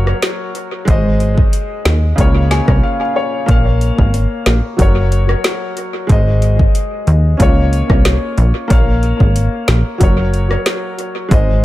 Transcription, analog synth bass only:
Already playing: F#1
0.88 G#1
1.85 D#2
2.18 C#2
2.68 C2
3.49 A#1
3.98 G#1
4.46 A#1
4.79 F#1
6.09 G#1
7.07 D#2
7.40 C#2
7.90 C2
8.38 A#1
8.70 A#1
9.20 G#1
9.68 A#1
10.00 F#1
11.31 G#1

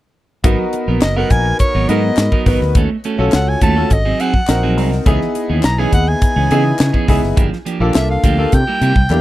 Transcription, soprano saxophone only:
1.03 D#5
1.17 F#5
1.31 G#5
1.60 C#5
1.89 D#5
3.34 F#5
3.49 G#5
3.63 A5
3.93 D#5
4.21 F#5
5.65 A#5
5.79 G#5
5.94 F#5
6.08 G#5
7.96 E5
8.11 F5
8.54 G5

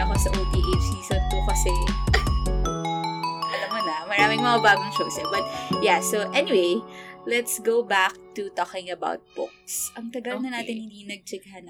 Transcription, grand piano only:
Already playing: F#3 F#4 A4 C#5
2.45 F#3 F#4 A4 C#5
2.64 E3 E4 G#4 B4
4.18 D3 D4 F#4 A4
5.15 D5
5.34 E5
5.54 F#5
5.70 F#3 F#4 A4
5.75 C#5

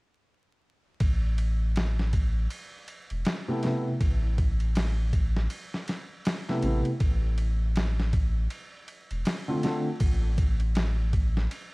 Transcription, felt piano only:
3.48 C3 A3 B3 E4
3.64 C3 A3 B3 E4
6.49 C3 A3 B3 E4
6.64 C3 A3 B3 E4
9.48 D3 A3 C4 F4
9.64 D3 A3 C4 F4

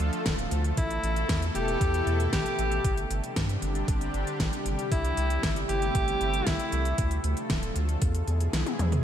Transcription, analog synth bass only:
0.00 D2
0.26 D1
0.52 D2
0.78 A1
1.03 A1
1.29 E2
1.55 E1
1.81 E2
2.07 E2
2.33 A1
2.59 A1
2.85 G1
3.11 G1
3.36 G2
3.62 G1
3.88 G1
4.14 G1
4.40 G1
4.66 G1
4.92 C2
5.18 C2
5.43 G1
5.69 G1
5.95 G1
6.21 G1
6.47 C2
6.73 C2
6.98 D2
7.24 D2
7.50 D1
7.76 D2
8.02 E2
8.28 E2
8.54 B1
8.79 E2

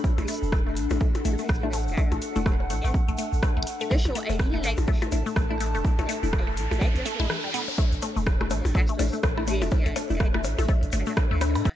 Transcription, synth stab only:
1.25 A3 D4 E4
1.63 A3 D4 E4
2.36 A3 D4 E4
5.12 A3 D4 E4
5.50 A3 D4 E4
6.23 A3 D4 E4
7.20 A3 D4 E4
8.99 A3 D4 E4
9.37 A3 D4 E4
10.10 A3 D4 E4

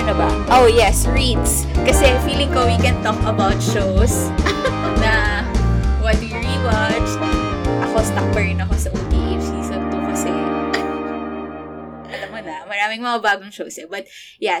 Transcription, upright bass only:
0.00 D2
0.29 C2
0.38 G#1
0.48 F1
0.58 E1
0.87 G#1
1.17 A#1
1.46 C#2
1.74 D#2
2.04 D2
2.32 D#2
2.62 F2
2.91 G2
3.20 G#2
3.49 A#2
3.79 G2
4.08 F2
4.37 D#2
4.55 muted upright bass stroke
4.66 G#1
4.96 G1
5.25 C2
5.54 A#1
5.84 C2
6.13 D2
6.42 F2
6.72 G2
6.89 muted upright bass stroke
6.99 G#2
7.33 C3
7.41 G#2
7.52 F2
7.64 A#2
7.84 muted upright bass stroke
7.98 G2
8.33 F2
8.71 D2
8.83 A#1
8.97 G#1
9.11 D#2

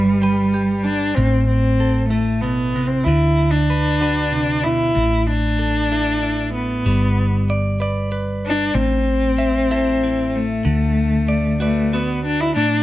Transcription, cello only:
Already playing: G3
0.83 D4
1.15 C4
1.47 C4
2.08 A3
2.41 B3
2.87 C4
3.04 E4
3.51 D4
4.63 E4
5.27 D4
6.55 B3
8.47 D4
8.75 C4
10.35 A3
11.61 A3
11.94 B3
12.25 D4
12.40 E4
12.56 D4

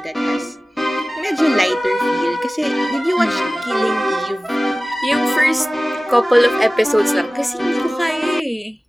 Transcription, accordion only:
0.77 C6
1.08 A#5
1.23 G5
1.38 F5
1.54 D#5
1.69 B4
1.84 B4
2.73 A#5
2.78 B5
2.94 F5
3.04 B5
3.08 C6
3.24 F5
3.35 B5 C6
3.56 F5
3.70 G4 C5
4.44 E5
4.49 F5
4.64 G5
4.80 B5
4.91 A#5 B5
5.12 B3
5.28 C4
5.59 D#4
6.06 G4
6.21 F4
6.52 G4
6.68 F4
6.84 D4
7.14 C4
7.30 B3
7.61 B3
7.75 C4
8.07 D#4

